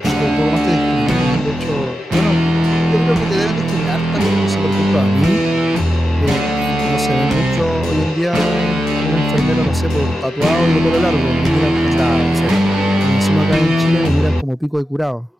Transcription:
0.04 fingered electric bass D2, distorted electric guitar D3 D4, snare, crash
0.56 crash
1.07 fingered electric bass B1, distorted electric guitar B2 B3, kick, crash
1.34 fingered electric bass E1, distorted electric guitar E2
1.61 crash
2.12 fingered electric bass E1, distorted electric guitar E2 E3, snare, crash
2.64 crash
3.15 fingered electric bass E1, distorted electric guitar E2 E3, kick, crash
3.68 crash
4.19 fingered electric bass G1, distorted electric guitar G2 G3, snare, crash
4.72 crash
5.23 fingered electric bass E2, distorted electric guitar E3 E4, kick, crash
5.75 fingered electric bass E1, distorted electric guitar E2, crash
6.27 fingered electric bass D2, distorted electric guitar D3 D4, snare, crash
6.79 snare, crash
7.31 fingered electric bass C2, distorted electric guitar C3 C4, kick, crash
7.57 fingered electric bass E1, distorted electric guitar E2
7.83 crash
8.34 fingered electric bass D2, distorted electric guitar D3 D4, snare, crash
8.87 crash
9.38 fingered electric bass B1, distorted electric guitar B2 B3, kick, crash
9.64 fingered electric bass E1, distorted electric guitar E2
9.90 crash
10.41 fingered electric bass E1, distorted electric guitar E2 E3, snare, crash
10.94 crash
11.44 fingered electric bass E1, distorted electric guitar E2 E3, kick, crash
11.98 crash
12.49 fingered electric bass G1, distorted electric guitar G2 G3, snare, crash
13.01 crash
13.51 fingered electric bass E2, distorted electric guitar E3 E4, kick, crash
13.81 snare
14.04 fingered electric bass E1, distorted electric guitar E2, crash

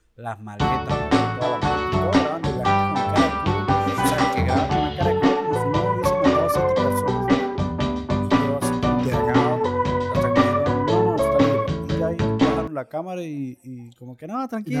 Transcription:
0.60 fingered electric bass D2, upright piano D3 D4 F#4 A4 F#5, horn section F#3 F#4, kick, closed hi-hat
0.89 horn section A3 A4, upright piano D4 F#4 A4 D5, kick, closed hi-hat, tambourine
1.00 fingered electric bass D2
1.11 fingered electric bass A1, horn section F#3 F#4, upright piano D4 F#4 A4 F#5, clean electric guitar F#4 A4 D5, snare, clap, closed hi-hat, tambourine
1.41 fingered electric bass D3, horn section E3 E4, upright piano D4 F#4 A4 A5, closed hi-hat, tambourine
1.62 fingered electric bass D2, horn section F#3 F#4, upright piano D4 F#4 A4 F#5, kick, closed hi-hat, tambourine
1.77 closed hi-hat
1.92 fingered electric bass F#2, upright piano D4 F#4 A4 E5, kick, closed hi-hat, tambourine
2.13 upright piano D4 F#4 A4 F#5, clean electric guitar F#4 A4 D5, snare, clap, closed hi-hat, tambourine
2.43 fingered electric bass D2, upright piano D4 F#4 A4 C#5, kick, closed hi-hat, tambourine
2.55 fingered electric bass B1
2.65 fingered electric bass G1, upright piano G2 D4 G4 B4 G5, horn section G3 G4, closed hi-hat, tambourine
2.95 horn section A3 A4, upright piano D4 G4 B4 G5, closed hi-hat, tambourine
3.06 fingered electric bass G1
3.16 fingered electric bass D2, horn section G3 G4, upright piano D4 G4 B4 G5, clean electric guitar G4 B4 D5, snare, clap, closed hi-hat, tambourine
3.46 fingered electric bass G2, horn section F#3 F#4, upright piano D4 G4 B4 A5, kick, closed hi-hat, tambourine
3.68 fingered electric bass G1, horn section G3 G4, upright piano D4 G4 B4 G5, kick, snare, tambourine
3.86 snare
3.97 fingered electric bass B1, horn section B3 B4, upright piano D4 G4 B4 G5
4.04 snare
4.18 upright piano D4 G4 B4 G5, clean electric guitar G4 B4 D5, snare, clap, tambourine
4.37 floor tom
4.48 fingered electric bass G1, upright piano D4 G4 B4 G5, tambourine
4.55 snare
4.60 fingered electric bass C#2
4.69 fingered electric bass D2, upright piano D3 D4 F#4 A4 F#5, kick, crash
5.00 fingered electric bass F#2, upright piano D4 F#4 A4 A5, kick, closed hi-hat
5.06 tonewheel organ A4
5.21 fingered electric bass D3, upright piano D4 F#4 A4 F#5, clean electric guitar F#4 A4 D5, snare, closed hi-hat
5.51 fingered electric bass A1, upright piano D4 F#4 A4 F#5, closed hi-hat
5.56 tonewheel organ B4
5.72 fingered electric bass A1, upright piano D4 F#4 A4 D5, kick, closed hi-hat
6.02 fingered electric bass D3, upright piano D4 F#4 A4 A5, tonewheel organ C#5, kick, closed hi-hat
6.24 fingered electric bass F1, upright piano D4 F#4 A4 B4, clean electric guitar F#4 A4 D5, snare, closed hi-hat
6.28 tonewheel organ D5
6.54 fingered electric bass F#1, upright piano D4 F#4 A4 F#5, tonewheel organ C5, kick, closed hi-hat
6.76 fingered electric bass G1, upright piano G2 B3 D4 G4 D5, tonewheel organ B4, closed hi-hat
7.06 fingered electric bass B1, upright piano B3 D4 G4 A4, tonewheel organ G4, closed hi-hat
7.28 upright piano B3 D4 G4 B4, clean electric guitar G4 B4 D5, snare, closed hi-hat
7.58 fingered electric bass F#2, upright piano B3 D4 G4 D5, kick, closed hi-hat
7.70 fingered electric bass E2
7.78 fingered electric bass D2, upright piano B3 D4 G4 D5, kick, closed hi-hat
7.96 closed hi-hat
8.09 fingered electric bass G2, upright piano B3 D4 G4 D5, kick, closed hi-hat
8.30 fingered electric bass A1, upright piano B3 D4 G4 D5, clean electric guitar G4 B4 D5, snare, closed hi-hat
8.61 fingered electric bass A#1, upright piano B3 D4 G4 C#5, closed hi-hat
8.73 closed hi-hat
8.83 fingered electric bass B1, upright piano B2 B3 D4 F#4 D5, kick, closed hi-hat
8.98 snare
9.12 fingered electric bass D2, upright piano B3 D4 F#4 D5, tonewheel organ A4, kick, closed hi-hat
9.33 fingered electric bass B2, upright piano B3 D4 F#4 A4, clean electric guitar F#4 B4 D5, snare, closed hi-hat
9.62 fingered electric bass F#1, upright piano B3 D4 F#4 C#5, tonewheel organ B4, closed hi-hat
9.83 fingered electric bass F#1, upright piano B3 D4 F#4 C#5, kick, closed hi-hat
10.00 closed hi-hat
10.13 fingered electric bass A1, upright piano B3 D4 F#4 C#5, tonewheel organ C#5, kick, closed hi-hat
10.36 fingered electric bass G1, upright piano B3 D4 F#4 D5, clean electric guitar F#4 B4 D5, tonewheel organ D5, snare, closed hi-hat
10.65 fingered electric bass G#1, upright piano B3 D4 F#4 C#5, tonewheel organ B4, kick, closed hi-hat
10.87 fingered electric bass A1, upright piano A2 A3 C#4 E4 C#5, tonewheel organ A4, closed hi-hat
11.17 fingered electric bass C#2, upright piano A3 C#4 E4 E5, tonewheel organ C#5, closed hi-hat
11.39 fingered electric bass A2, upright piano A3 C#4 E4 C#5, clean electric guitar E4 A4 C#5, snare, closed hi-hat
11.68 fingered electric bass E2, upright piano A3 C#4 E4 C#5, kick, closed hi-hat
11.89 fingered electric bass E2, upright piano A3 C#4 E4 C#5, kick, closed hi-hat
12.19 fingered electric bass A2, upright piano A3 C#4 E4 C#5 A5, kick, closed hi-hat
12.39 fingered electric bass C2, upright piano A3 C#4 E4 C#5 F#5, clean electric guitar E4 A4 C#5, snare, closed hi-hat

